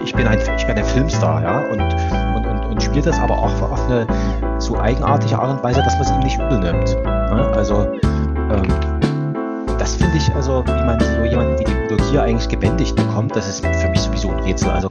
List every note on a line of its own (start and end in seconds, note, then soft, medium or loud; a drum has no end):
0.00 0.10 A3 medium
0.00 0.11 C4 medium
0.00 0.11 E4 medium
0.00 0.11 F#4 medium
0.00 0.12 E5 medium
0.13 0.77 A1 medium
0.13 0.34 A2 medium
0.13 0.34 G3 medium
0.13 4.06 A3 medium
0.13 0.38 C#4 medium
0.13 0.34 C#4 medium
0.13 4.06 C#4 medium
0.13 0.38 E4 medium
0.13 4.05 E4 medium
0.13 0.35 E4 medium
0.13 0.39 G4 soft
0.13 4.05 G4 medium
0.13 0.39 B4 medium
0.18 0.48 C5 medium
0.46 0.71 C#4 soft
0.46 0.72 E4 soft
0.46 0.72 G4 soft
0.46 0.72 B4 medium
0.46 1.43 E5 medium
0.80 1.11 A1 medium
0.80 1.05 C#4 soft
0.80 1.05 E4 soft
0.80 1.05 G4 soft
0.80 1.05 B4 medium
1.13 1.43 A2 medium
1.13 1.34 G3 soft
1.13 1.38 C#4 soft
1.13 1.33 C#4 soft
1.13 1.37 E4 soft
1.13 1.33 E4 soft
1.13 1.38 G4 soft
1.13 1.38 B4 medium
1.46 1.70 C#4 soft
1.46 1.71 E4 soft
1.46 1.71 G4 soft
1.46 1.71 B4 medium
1.46 1.79 C5 medium
1.78 2.09 E2 medium
1.78 2.03 C#4 soft
1.78 2.03 E4 soft
1.78 2.03 G4 soft
1.78 2.03 B4 soft
1.78 2.11 G5 medium
2.11 2.73 A1 medium
2.11 2.31 A2 medium
2.11 2.31 G3 medium
2.11 2.36 C#4 soft
2.11 2.32 C#4 medium
2.11 2.36 E4 soft
2.11 2.32 E4 medium
2.11 2.36 G4 soft
2.11 2.36 B4 medium
2.11 3.09 G5 medium
2.44 2.69 C#4 soft
2.44 2.69 E4 soft
2.44 2.69 G4 soft
2.44 2.69 B4 soft
2.76 3.07 A1 loud
2.76 2.96 A2 medium
2.76 2.97 G3 medium
2.76 3.02 C#4 medium
2.76 2.97 C#4 medium
2.76 3.02 E4 soft
2.76 2.98 E4 medium
2.76 3.02 G4 soft
2.76 3.02 B4 soft
3.09 3.71 A1 medium
3.09 3.30 G3 soft
3.09 3.30 C#4 soft
3.09 3.35 C#4 medium
3.09 3.29 E4 soft
3.09 3.35 E4 soft
3.09 3.35 G4 soft
3.09 3.35 B4 medium
3.09 4.39 A5 medium
3.43 3.63 A2 medium
3.43 3.63 G3 medium
3.43 3.68 C#4 soft
3.43 3.64 C#4 medium
3.43 3.68 E4 soft
3.43 3.64 E4 medium
3.43 3.68 G4 soft
3.43 3.68 B4 medium
3.75 3.91 A1 medium
3.75 4.01 C#4 medium
3.75 4.01 E4 soft
3.75 4.01 G4 soft
3.75 4.01 B4 medium
4.08 4.70 A1 medium
4.08 4.29 A2 medium
4.08 7.99 G3 medium
4.08 4.29 G3 medium
4.08 7.99 A3 medium
4.08 7.99 C#4 medium
4.08 4.33 C#4 medium
4.08 4.29 C#4 medium
4.08 7.99 E4 medium
4.08 4.33 E4 medium
4.08 4.29 E4 medium
4.08 4.33 G4 medium
4.08 4.33 B4 medium
4.42 4.66 C#4 medium
4.42 4.67 E4 medium
4.42 4.67 G4 medium
4.42 4.67 B4 medium
4.74 5.04 A1 medium
4.74 4.99 C#4 medium
4.74 4.99 E4 medium
4.74 4.99 G4 medium
4.74 5.00 B4 medium
5.07 5.37 A2 loud
5.07 5.28 G3 soft
5.07 5.32 C#4 medium
5.07 5.28 C#4 soft
5.07 5.27 E4 medium
5.07 5.32 E4 medium
5.07 5.32 G4 soft
5.07 5.32 B4 medium
5.40 5.65 C#4 medium
5.40 5.65 E4 soft
5.40 5.65 G4 soft
5.40 5.65 B4 medium
5.73 6.03 E2 medium
5.73 5.98 C#4 soft
5.73 5.98 E4 soft
5.73 5.98 G4 soft
5.73 5.98 B4 soft
5.73 6.38 G5 medium
6.06 6.68 A1 medium
6.06 6.26 A2 medium
6.06 6.26 G3 medium
6.06 6.31 C#4 soft
6.06 6.26 C#4 medium
6.06 6.31 E4 soft
6.06 6.27 E4 medium
6.06 6.31 G4 soft
6.06 6.31 B4 soft
6.39 6.64 C#4 soft
6.39 6.64 E4 soft
6.39 6.64 G4 soft
6.39 6.64 B4 medium
6.39 6.71 E5 medium
6.71 7.02 A1 medium
6.71 6.91 A2 medium
6.71 6.92 G3 soft
6.71 6.97 C#4 soft
6.71 6.92 C#4 medium
6.71 6.97 E4 soft
6.71 6.92 E4 medium
6.71 6.97 G4 soft
6.71 6.97 B4 soft
6.71 7.05 C5 medium
7.04 7.67 A1 medium
7.04 7.25 G3 soft
7.04 7.24 C#4 soft
7.04 7.30 C#4 soft
7.04 7.24 E4 soft
7.04 7.30 E4 soft
7.04 7.30 G4 soft
7.04 7.30 B4 medium
7.04 7.38 E5 medium
7.37 7.57 A2 medium
7.37 7.57 G3 medium
7.37 7.62 C#4 soft
7.37 7.58 C#4 medium
7.37 7.62 E4 soft
7.37 7.58 E4 medium
7.37 7.62 G4 soft
7.37 7.62 B4 soft
7.37 8.02 C#5 medium
7.70 7.86 A1 medium
7.70 7.95 C#4 soft
7.70 7.95 E4 soft
7.70 7.95 G4 soft
7.70 7.95 B4 medium
8.03 8.65 D2 medium
8.03 8.23 D3 medium
8.03 11.94 A3 medium
8.03 8.24 A3 medium
8.03 8.28 C4 medium
8.03 11.94 C4 medium
8.03 8.23 C4 medium
8.03 8.28 E4 soft
8.03 11.94 E4 medium
8.03 8.28 F#4 soft
8.03 11.94 F#4 medium
8.03 8.24 F#4 medium
8.03 8.28 A4 medium
8.03 kick loud
8.03 closed hi-hat medium
8.35 8.61 C4 medium
8.35 8.61 E4 soft
8.35 8.61 F#4 soft
8.35 8.61 A4 medium
8.69 8.99 D2 medium
8.69 8.94 C4 medium
8.69 8.94 E4 medium
8.69 8.94 F#4 medium
8.69 8.94 A4 medium
8.69 kick medium
8.69 closed hi-hat soft
9.01 9.32 D3 medium
9.01 9.23 A3 soft
9.01 9.26 C4 medium
9.01 9.22 C4 soft
9.01 9.26 E4 medium
9.01 9.27 F#4 soft
9.01 9.22 F#4 medium
9.01 9.26 A4 medium
9.01 snare medium
9.01 closed hi-hat medium
9.35 9.60 C4 medium
9.35 9.60 E4 medium
9.35 9.60 F#4 medium
9.35 9.59 A4 medium
9.67 9.98 A1 medium
9.67 9.92 C4 soft
9.67 9.92 E4 soft
9.67 9.92 F#4 soft
9.67 9.92 A4 medium
9.67 closed hi-hat medium
10.00 10.63 D2 medium
10.00 10.20 D3 medium
10.00 10.21 A3 medium
10.00 10.26 C4 soft
10.00 10.21 C4 medium
10.00 10.25 E4 soft
10.00 10.25 F#4 soft
10.00 10.21 F#4 medium
10.00 10.26 A4 medium
10.00 10.66 A5 medium
10.00 kick medium
10.00 closed hi-hat medium
10.33 10.58 C4 soft
10.33 10.58 E4 soft
10.33 10.58 F#4 soft
10.33 10.58 A4 medium
10.65 10.96 D2 medium
10.65 10.86 D3 medium
10.65 10.86 A3 medium
10.65 10.91 C4 soft
10.65 10.87 C4 medium
10.65 10.92 E4 soft
10.65 10.91 F#4 soft
10.65 10.87 F#4 medium
10.65 10.92 A4 medium
10.65 10.99 E5 medium
10.65 closed hi-hat medium
10.98 11.61 D2 medium
10.98 11.24 C4 soft
10.98 11.20 C4 soft
10.98 11.24 E4 soft
10.98 11.24 F#4 soft
10.98 11.20 F#4 soft
10.98 11.24 A4 medium
10.98 11.32 D5 medium
10.98 snare loud
10.98 closed hi-hat medium
11.03 11.21 A3 soft
11.31 11.52 D3 medium
11.31 11.52 A3 medium
11.31 11.57 C4 soft
11.31 11.52 C4 medium
11.31 11.57 E4 soft
11.31 11.57 F#4 soft
11.31 11.53 F#4 medium
11.31 11.57 A4 medium
11.31 11.66 C5 medium
11.65 11.80 B1 medium
11.65 11.90 C4 soft
11.65 11.90 E4 soft
11.65 11.90 F#4 soft
11.65 11.90 A4 medium
11.65 snare soft
11.65 closed hi-hat medium
11.69 11.99 A4 medium
11.98 12.60 A1 loud
11.98 12.18 A2 medium
11.98 12.18 G3 medium
11.98 12.32 G#3 medium
11.98 12.31 C4 medium
11.98 12.23 C#4 medium
11.98 12.18 C#4 medium
11.98 12.31 D4 soft
11.98 12.23 E4 soft
11.98 12.19 E4 medium
11.98 12.31 F4 medium
11.98 12.23 G4 soft
11.98 12.31 G4 medium
11.98 12.23 B4 medium
11.98 kick loud
11.98 closed hi-hat medium
12.32 14.82 A3 medium
12.32 12.56 C#4 soft
12.32 14.82 C#4 medium
12.32 14.82 E4 medium
12.32 12.56 E4 soft
12.32 14.82 G4 medium
12.32 12.56 G4 soft
12.32 12.56 B4 medium
12.64 12.94 A1 medium
12.64 12.89 C#4 medium
12.64 12.89 E4 medium
12.64 12.89 G4 medium
12.64 12.89 B4 medium
12.64 kick medium
12.64 closed hi-hat medium
12.97 13.27 A2 medium
12.97 13.17 G3 soft
12.97 13.22 C#4 medium
12.97 13.17 C#4 soft
12.97 13.16 E4 medium
12.97 13.22 E4 medium
12.97 13.22 G4 medium
12.97 13.22 B4 medium
12.97 snare loud
12.97 closed hi-hat medium
13.30 13.54 C#4 medium
13.30 13.54 E4 medium
13.30 13.55 G4 medium
13.30 13.55 B4 medium
13.63 13.93 E2 medium
13.63 13.88 C#4 soft
13.63 13.87 E4 soft
13.63 13.88 G4 soft
13.63 13.88 B4 soft
13.63 14.60 E5 medium
13.63 closed hi-hat medium
13.95 14.57 A1 medium
13.95 14.16 A2 medium
13.95 14.16 G3 medium
13.95 14.20 C#4 soft
13.95 14.16 C#4 medium
13.95 14.20 E4 soft
13.95 14.16 E4 medium
13.95 14.20 G4 soft
13.95 14.20 B4 soft
13.95 kick loud
13.95 closed hi-hat medium
14.28 14.53 C#4 soft
14.28 14.53 E4 soft
14.28 14.53 G4 soft
14.28 14.53 B4 soft
14.61 14.82 A1 medium
14.61 14.81 A2 medium
14.61 14.81 G3 medium
14.61 14.82 C#4 soft
14.61 14.82 C#4 medium
14.61 14.82 E4 soft
14.61 14.82 E4 medium
14.61 14.82 G4 soft
14.61 14.82 B4 soft
14.61 14.82 G5 medium
14.61 kick medium
14.61 closed hi-hat medium